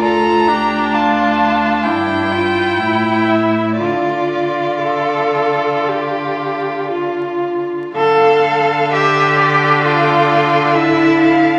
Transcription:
<<
  \new Staff \with { instrumentName = "Violin" } { \time 4/4 \key d \minor \tempo 4 = 63 bes''4 a''4 g''4. e''8 | d''2. r4 | f''4 g''2 a''4 | }
  \new Staff \with { instrumentName = "Violin" } { \time 4/4 \key d \minor a'8 g'8 f'4 d'8 e'4. | f'2.~ f'8 r8 | f''4 e''8 d''8 d''4 e''8 f''8 | }
  \new Staff \with { instrumentName = "Viola" } { \time 4/4 \key d \minor f'8 d'4. e'8 f'8 e'4 | f'4 a'4 g'4 f'4 | d1 | }
  \new Staff \with { instrumentName = "Cello" } { \time 4/4 \key d \minor d,2 g,4 a,4 | d1 | a'4 g'4 f'4 e'4 | }
>>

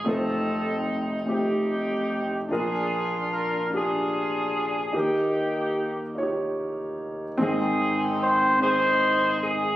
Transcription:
<<
  \new Staff \with { instrumentName = "Horn section" } { \time 6/8 \key aes \major \tempo 4. = 49 << { a'4 r8 g'4. | aes'4 bes'8 aes'4. | g'4. r4. | aes'4 c''8 c''4 aes'8 | } \\ { <c' ees'>4. <c' ees'>4. | <d' f'>4. <d' f'>4. | <bes ees'>4. r4. | <c' ees'>4. <ees' aes'>4. | } >> }
  \new Staff \with { instrumentName = "Grand piano" } { \time 6/8 \key aes \major <a c' ees' f' ces'' c''>4. <a c' ees' f' g'>4. | <d' f' bes'>4. <d' f' g' aes'>4. | <ees' g' bes'>4. <ees' f' g' des''>4. | <c' ees' aes'>4. <c' ees' aes'>4. | }
  \new Staff \with { instrumentName = "Grand piano" } { \clef bass \time 6/8 \key aes \major <f,, f,>2. | <bes,, bes,>2. | <ees, ees>2. | <aes,, aes,>2. | }
>>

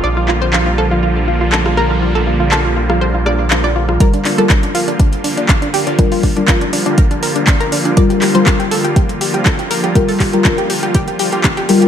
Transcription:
<<
  \new Staff \with { instrumentName = "Synth arpeggio sound" } { \time 4/4 \key g \minor \tempo 4 = 121 d''16 f'16 f'16 c''16 f'16 f'16 a'16 f'16 f'16 r16 f'16 f'16 a'16 f'16 bes'16 f'16 | f'16 a'16 f'16 f'16 a'16 f'16 f'16 f'16 c''16 f'16 d''16 f'16 f'16 d''16 f'16 f'16 | bes'16 d'16 d'16 a'16 d'16 d'16 f'16 d'16 d'16 r16 d'16 d'16 f'16 d'16 g'16 d'16 | d'16 f'16 d'16 d'16 f'16 d'16 d'16 d'16 bes'16 d'16 bes'16 d'16 d'16 bes'16 d'16 d'16 |
d''16 g'16 g'16 c''16 g'16 g'16 a'16 g'16 g'16 r16 g'16 g'16 a'16 g'16 bes'16 g'16 | g'16 a'16 g'16 g'16 a'16 g'16 g'16 g'16 g'16 g'16 g'16 g'16 g'16 g'16 g'16 g'16 | }
  \new Staff \with { instrumentName = "Synth stab" } { \time 4/4 \key g \minor r1 | r1 | <g f' bes'>8. <g f' bes'>2.~ <g f' bes'>16 | <g f' bes'>8. <g f' bes'>2.~ <g f' bes'>16 |
<g f' bes'>8. <g f' bes'>2.~ <g f' bes'>16 | <g f' bes'>8. <g f' bes'>2~ <g f' bes'>8. <g f' bes'>8 | }
  \new Staff \with { instrumentName = "Supersaw synth" } { \clef bass \time 4/4 \key g \minor <d f g bes f'>1~ | <d f g bes f'>1 | <d f g bes f'>1~ | <d f g bes f'>1~ |
<d f g bes f'>1~ | <d f g bes f'>1 | }
  \new Staff \with { instrumentName = "Sub bass" } { \clef bass \time 4/4 \key g \minor bes,,1~ | bes,,1 | r8 g,,16 g,,16 r16 g,,16 g,,16 g,,16 r16 g,,16 g,,16 g,,16 r16 g,,16 g,,16 g,,16 | r4 r16 g,,16 g,,16 g,,16 r16 g,,16 g,,16 g,,16 r16 g,,16 g,,16 g,,16 |
r8 g,,16 g,,16 r8 g,,16 g,,16 r16 g,,16 g,,16 g,,16 r16 g,,16 g,,16 g,,16 | r4 r16 g,,16 g,,16 g,,16 r16 g,,16 g,,16 g,,16 r16 g,,16 r8 | }
  \new DrumStaff \with { instrumentName = "Drums" } \drummode { \time 4/4 r8 hc8 hc4 r4 hc16 ss16 ss8 | r4 hc8. ss16 r8 ss8 hc8. ss16 | <hh bd>16 hh16 <hc hho>16 hh16 <hc hh bd>16 hh16 hho16 hh16 <hh bd>16 hh16 hho16 hh16 <hc hh bd>16 hh16 hho16 hh16 | <hh bd>16 hho16 <hho bd>16 hh16 <hc hh bd>16 hh16 hho16 hh16 <hh bd>16 hh16 hho16 hh16 <hc hh bd>16 hh16 hho16 hh16 |
<hh bd>16 hh16 <hc hho>16 hh16 <hc hh bd>16 hh16 hho16 hh16 <hh bd>16 hh16 hho16 hh16 <hc hh bd>16 hh16 hho16 hh16 | <hh bd>16 hho16 <hc hho bd>16 hh16 <hc hh bd>16 hh16 hho16 hh16 <hh bd>16 hh16 hho16 hh16 <hc hh bd>16 hh16 hho16 hh16 | }
>>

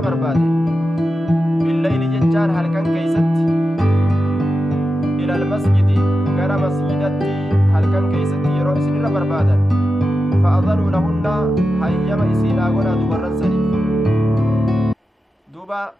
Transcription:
\new Staff \with { instrumentName = "Steel-string acoustic guitar" } { \clef bass \time 6/8 \key g \major \tempo 4. = 64 << { r4 d'8 e'4 d'8 | r4 d'8 e'4 d'8 | <d b d' g'>8 b4. d'8 g'8 | r8 b4. d'8 g'8 |
r8 b4. d'8 g'8 | r8 b2~ b8 | r8 fis4. c'8 fis'8 | r8 fis4. c'8 fis'8 | } \\ { <c d>8 e4. e4 | c8 e4. e4 | g,4 d8 d4. | g,4 d8 d4. |
g,4 d8 d4. | g,4 d8 g,8 fis,8 e,8 | d,4 d8 a,4. | d,4 d8 a,4. | } >> }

